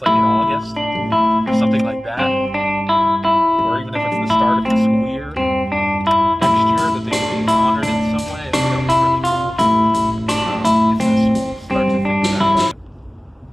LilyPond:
<<
  \new Staff \with { instrumentName = "Clean electric guitar" } { \time 9/8 \key a \minor \tempo 4. = 57 e'4 d'8 e'8 c'4 c'8 d'8 e'8 | e'4 d'8 e'8 c'4 c'8 d'8 e'8 | e'4 d'8 e'8 d'4 d'8 e'8 f'8 | e'4 d'8 e'8 c'4 c'8 d'8 e'8 | }
  \new Staff \with { instrumentName = "Upright bass" } { \clef bass \time 9/8 \key a \minor a,,8 a,,8. a,,16 a,8 a,8 r8 g,4.~ | g,8 a,,8. a,,16 a,8 a,8 r8 g,4. | a,,8 a,,8. a,,16 a,8 a,8 r8 c4. | a,,8 a,,8. a,,16 a,8 a,8 r8 g,4. | }
  \new DrumStaff \with { instrumentName = "Drums" } \drummode { \time 9/8 r4 r4 r4 r4. | r4 r4 r4 r4. | <hh bd>8 hh8 <hh ss>8 hh8 <hh bd>8 hh8 <hh ss>8 hh8 hh8 | <hh bd>8 hh8 <hh ss>8 hh8 <hh bd>8 <hh bd>8 bd16 bd8 sn16 bd16 sn16 | }
>>